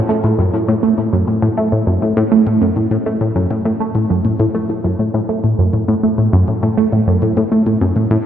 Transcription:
0.09 0.20 A3 medium
0.24 0.34 A2 medium
0.39 0.49 F#2 medium
0.53 0.64 A2 medium
0.68 0.75 A2 loud
0.83 0.94 A3 medium
0.98 1.09 A2 medium
1.13 1.23 F#2 loud
1.28 1.38 A2 medium
1.43 1.49 A2 loud
1.57 1.68 A3 medium
1.72 1.83 A2 medium
1.87 1.98 F#2 loud
2.02 2.13 A2 medium
2.17 2.23 A2 loud
2.32 2.42 A3 medium
2.47 2.57 A2 medium
2.62 2.72 F#2 loud
2.76 2.87 A2 medium
2.91 2.97 A2 medium
3.06 3.17 A3 medium
3.21 3.31 A2 medium
3.36 3.46 F#2 loud
3.51 3.61 A2 medium
3.65 3.72 A2 loud
3.80 3.91 A3 medium
3.95 4.06 A2 medium
4.10 4.21 F#2 medium
4.25 4.35 A2 medium
4.40 4.46 A2 loud
4.55 4.65 A3 medium
4.69 4.80 A2 medium
4.84 4.95 F#2 loud
4.99 5.10 A2 medium
5.14 5.20 A2 loud
5.29 5.39 A3 medium
5.44 5.54 A2 medium
5.59 5.69 F#2 loud
5.73 5.84 A2 medium
5.88 5.95 A2 loud
6.03 6.14 A3 medium
6.18 6.28 A2 medium
6.33 6.43 F#2 loud
6.48 6.58 A2 medium
6.63 6.69 A2 loud
6.77 6.88 A3 medium
6.92 7.03 A2 medium
7.07 7.18 F#2 loud
7.22 7.32 A2 medium
7.37 7.43 A2 medium
7.52 7.62 A3 medium
7.67 7.77 A2 medium
7.81 7.92 F#2 loud
7.96 8.07 A2 medium
8.11 8.17 A2 loud

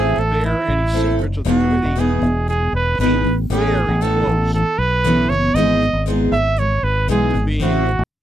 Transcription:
0.00 0.14 A1 medium
0.00 0.15 A2 medium
0.00 0.17 E3 medium
0.00 0.18 C4 medium
0.00 0.18 E4 medium
0.00 0.20 G#4 medium
0.00 0.18 A4 medium
0.16 0.53 A1 medium
0.16 0.37 A2 soft
0.16 0.39 E3 soft
0.16 0.44 A4 medium
0.41 0.63 A2 medium
0.41 0.64 E3 medium
0.41 1.17 E4 medium
0.68 1.20 A1 medium
0.93 1.18 A2 medium
0.93 1.20 E3 medium
0.93 1.20 C4 medium
0.93 1.20 E4 medium
0.93 1.20 A4 medium
1.19 1.43 F#1 medium
1.19 1.40 A2 soft
1.19 1.41 E3 medium
1.45 1.81 E1 medium
1.45 1.68 E2 medium
1.45 1.70 B2 medium
1.45 1.71 E3 medium
1.45 1.71 B3 medium
1.45 1.72 D#4 medium
1.45 1.72 G#4 medium
1.49 2.01 F#4 medium
1.70 1.91 E2 soft
1.70 1.92 B2 soft
1.70 1.92 E3 soft
1.84 2.20 E1 medium
1.96 2.20 E2 medium
1.96 2.22 B2 medium
1.96 2.22 E3 medium
1.96 2.23 B3 medium
1.96 2.23 D#4 medium
1.96 2.23 G#4 medium
1.96 2.48 G#4 medium
2.22 2.69 E1 medium
2.22 2.43 E2 soft
2.22 2.43 B2 soft
2.22 2.44 E3 soft
2.48 2.68 E2 medium
2.48 2.69 B2 soft
2.48 2.69 E3 medium
2.48 2.72 G#4 medium
2.73 2.97 E1 medium
2.73 2.98 B4 medium
2.98 3.22 G#1 medium
2.98 3.25 E2 medium
2.98 3.24 B2 medium
2.98 3.25 E3 medium
2.98 3.26 B3 medium
2.98 3.26 D#4 medium
2.98 3.26 G#4 medium
2.98 3.35 B4 medium
3.24 3.48 A1 medium
3.24 3.45 A2 soft
3.24 3.46 E3 soft
3.50 3.86 A1 medium
3.50 3.74 A2 medium
3.50 3.76 E3 medium
3.50 3.77 B3 medium
3.50 3.77 C#4 medium
3.50 4.04 G#4 medium
3.50 3.77 A4 medium
3.75 3.96 A2 soft
3.75 3.97 E3 soft
3.89 4.24 A1 medium
4.01 4.26 A2 medium
4.01 4.27 E3 medium
4.01 4.28 B3 medium
4.01 4.28 C#4 medium
4.01 4.53 A4 medium
4.01 4.28 A4 medium
4.27 4.63 A1 medium
4.27 4.48 A2 soft
4.27 4.49 E3 soft
4.53 4.74 A2 medium
4.53 4.75 E3 medium
4.53 4.80 A4 medium
4.78 5.26 B1 medium
4.78 5.31 B4 loud
5.04 5.29 A2 medium
5.04 5.30 E3 medium
5.04 5.30 B3 medium
5.04 5.30 C#4 medium
5.04 5.30 A4 medium
5.29 5.53 F#1 medium
5.29 5.50 A2 soft
5.29 5.51 E3 soft
5.29 5.56 C#5 medium
5.54 5.90 G#1 medium
5.54 5.80 G#2 medium
5.54 5.80 E3 medium
5.54 5.81 G#3 medium
5.54 5.81 B3 medium
5.54 5.81 D#4 medium
5.54 5.82 G#4 medium
5.54 6.05 D#5 loud
5.81 6.01 G#2 soft
5.81 6.02 E3 soft
5.81 6.02 G#3 soft
5.93 6.29 G#1 medium
6.06 6.31 G#2 medium
6.06 6.32 E3 medium
6.06 6.32 G#3 medium
6.06 6.33 B3 medium
6.06 6.33 D#4 medium
6.06 6.33 G#4 medium
6.32 6.79 G#1 medium
6.32 6.53 G#2 soft
6.32 6.53 E3 soft
6.32 6.60 E5 medium
6.56 6.78 G#2 medium
6.56 6.78 E3 medium
6.56 6.79 G#3 medium
6.56 6.85 C#5 medium
6.83 7.07 G#1 medium
6.83 7.09 B4 medium
7.08 7.32 B1 medium
7.08 7.33 G#2 medium
7.08 7.34 E3 medium
7.08 7.35 G#3 medium
7.08 7.35 B3 medium
7.08 7.35 D#4 medium
7.08 7.35 G#4 medium
7.08 7.46 G#4 medium
7.34 7.58 G#1 medium
7.34 7.55 G#2 soft
7.34 7.55 E3 soft
7.34 7.56 G#3 soft
7.60 7.96 A1 medium
7.60 7.85 A2 medium
7.60 7.86 E3 medium
7.60 7.86 A3 medium
7.60 7.86 C4 medium
7.60 7.87 E4 medium
7.60 8.04 F#4 medium
7.86 8.04 A2 soft
7.86 8.04 E3 soft
7.99 8.04 A1 loud

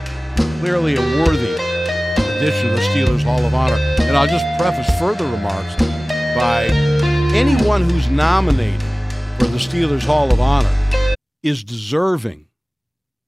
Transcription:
0.00 0.34 C2 medium
0.06 ride medium
0.36 1.24 D#2 medium
0.36 snare loud
0.36 ride medium
0.66 ride medium
0.96 1.26 G4 medium
0.96 ride medium
1.25 2.14 F2 medium
1.25 1.56 A#4 medium
1.25 kick loud
1.25 ride medium
1.57 1.87 C5 medium
1.57 ride soft
1.85 2.17 D#5 medium
1.85 ride medium
2.16 3.05 G2 medium
2.16 2.75 C5 medium
2.16 snare loud
2.16 ride medium
2.46 ride medium
2.76 3.07 C5 medium
2.76 ride medium
3.06 3.95 D2 medium
3.06 kick medium
3.06 ride medium
3.37 ride medium
3.68 3.97 C5 medium
3.68 ride medium
3.97 4.85 D#2 medium
3.97 4.31 D#5 medium
3.97 snare loud
3.97 ride medium
4.29 6.06 F5 medium
4.29 ride medium
4.59 snare soft
4.59 ride medium
4.88 5.76 F2 medium
4.88 kick loud
4.88 ride medium
5.19 ride medium
5.49 ride medium
5.78 6.66 D#2 medium
5.78 snare loud
5.78 ride medium
6.09 6.39 D#5 medium
6.09 ride medium
6.40 6.69 C5 medium
6.40 ride medium
6.69 7.56 D2 medium
6.69 7.00 A#4 medium
6.69 kick loud
6.69 ride medium
6.99 7.59 F4 medium
6.99 ride medium
7.29 ride medium
7.59 8.47 C2 medium
7.59 snare loud
7.59 ride medium
7.89 ride medium
8.21 snare soft
8.21 ride medium
8.50 9.37 G#1 medium
8.50 kick loud
8.50 ride medium
8.80 ride medium
9.10 ride medium
9.40 10.27 C2 medium
9.40 snare loud
9.40 ride medium
9.70 ride medium
10.00 snare soft
10.00 ride medium
10.30 11.16 G1 medium
10.30 kick medium
10.30 ride medium
10.60 ride medium
10.91 11.16 C5 medium
10.91 ride medium

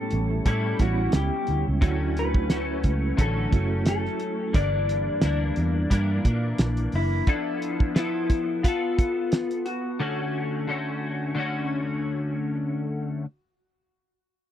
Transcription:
0.00 0.45 A2 medium
0.00 0.45 G3 medium
0.00 0.81 G3 medium
0.00 0.78 B3 medium
0.00 0.47 C#4 medium
0.00 0.79 C#4 medium
0.00 0.47 E4 medium
0.00 0.80 E4 medium
0.00 0.44 A4 medium
0.11 0.39 A1 loud
0.11 closed hi-hat medium
0.46 0.73 A2 loud
0.46 0.80 A2 medium
0.46 0.80 G3 medium
0.46 0.80 C#4 medium
0.46 0.78 E4 loud
0.46 0.81 A4 medium
0.46 kick medium
0.46 closed hi-hat loud
0.78 1.07 A1 loud
0.78 1.48 G3 medium
0.78 1.47 B3 medium
0.78 1.48 C#4 medium
0.78 1.82 C#4 soft
0.78 1.82 E4 soft
0.78 1.48 E4 medium
0.78 1.15 F#4 medium
0.78 kick loud
0.78 closed hi-hat medium
0.82 1.81 G3 soft
1.12 1.29 C#2 loud
1.12 1.64 G4 medium
1.12 snare loud
1.12 closed hi-hat loud
1.47 1.63 D2 medium
1.47 closed hi-hat medium
1.68 1.80 C#2 loud
1.81 2.80 D2 loud
1.81 2.55 D3 medium
1.81 2.49 F#3 medium
1.81 2.73 A3 medium
1.81 2.50 A3 medium
1.81 2.74 C#4 medium
1.81 2.51 C#4 loud
1.81 2.74 E4 medium
1.81 2.75 F#4 loud
1.81 kick loud
1.81 closed hi-hat medium
2.17 3.21 B4 medium
2.17 closed hi-hat medium
2.34 kick loud
2.50 3.17 F#3 medium
2.50 3.18 A3 medium
2.50 3.18 C#4 medium
2.50 snare loud
2.50 closed hi-hat medium
2.84 3.11 C#2 loud
2.84 kick medium
2.84 closed hi-hat medium
3.17 3.46 A1 loud
3.17 3.52 D3 medium
3.17 3.52 F#3 medium
3.17 3.53 A3 medium
3.17 3.51 C#4 medium
3.17 3.87 A4 loud
3.17 kick medium
3.17 closed hi-hat loud
3.51 4.07 F#1 medium
3.51 4.54 F#3 soft
3.51 4.20 A3 medium
3.51 4.55 A3 soft
3.51 4.54 C#4 medium
3.51 4.21 C#4 medium
3.51 4.21 E4 medium
3.51 4.21 F#4 medium
3.51 kick loud
3.51 closed hi-hat medium
3.86 4.55 A4 medium
3.86 snare loud
3.86 closed hi-hat medium
4.05 snare soft
4.20 closed hi-hat medium
4.53 5.09 G1 loud
4.53 5.21 G2 medium
4.53 5.23 E3 medium
4.53 5.23 A#3 medium
4.53 5.24 D4 medium
4.53 5.87 D5 loud
4.53 kick loud
4.53 closed hi-hat medium
4.89 closed hi-hat medium
5.21 5.50 D2 medium
5.21 5.89 G2 medium
5.21 5.91 E3 medium
5.21 5.91 A#3 medium
5.21 snare loud
5.21 closed hi-hat medium
5.26 5.92 D4 medium
5.56 5.84 E2 loud
5.56 closed hi-hat medium
5.90 6.25 G2 loud
5.90 6.18 G2 loud
5.90 6.25 E3 loud
5.90 6.25 A#3 loud
5.90 6.23 D4 loud
5.90 kick medium
5.90 closed hi-hat loud
6.24 6.52 A#2 medium
6.24 7.27 E3 soft
6.24 7.27 A#3 soft
6.24 7.27 D4 medium
6.24 kick loud
6.24 closed hi-hat medium
6.58 6.86 A#1 loud
6.58 snare loud
6.58 closed hi-hat loud
6.77 closed hi-hat medium
6.92 7.21 F#1 loud
6.92 7.29 E4 medium
6.92 open hi-hat medium
7.27 7.94 F3 medium
7.27 7.95 B3 medium
7.27 7.92 D4 medium
7.27 7.96 E4 medium
7.27 7.98 A4 medium
7.27 kick loud
7.27 closed hi-hat medium
7.62 closed hi-hat medium
7.80 kick loud
7.95 8.63 F3 medium
7.95 8.63 B3 medium
7.95 8.63 E4 medium
7.95 8.65 E4 medium
7.95 8.67 A4 medium
7.95 snare loud
7.95 closed hi-hat medium
8.30 kick medium
8.30 closed hi-hat medium
8.63 10.00 B3 medium
8.63 9.62 F4 loud
8.63 kick loud
8.63 closed hi-hat loud
8.68 10.01 A4 loud
8.99 kick loud
8.99 closed hi-hat medium
9.32 snare loud
9.32 closed hi-hat medium
9.51 closed hi-hat medium
9.66 12.00 F#4 medium
9.66 closed hi-hat medium
10.00 10.67 D3 medium
10.00 10.68 A3 medium
10.00 10.69 C#4 medium
10.00 10.70 F#4 medium
10.67 11.34 D3 medium
10.67 11.36 A3 medium
10.67 11.38 C#4 medium
10.67 11.39 F#4 medium
11.35 13.25 D3 loud
11.35 13.25 A3 medium
11.35 13.25 C#4 loud
11.40 13.25 F#4 loud

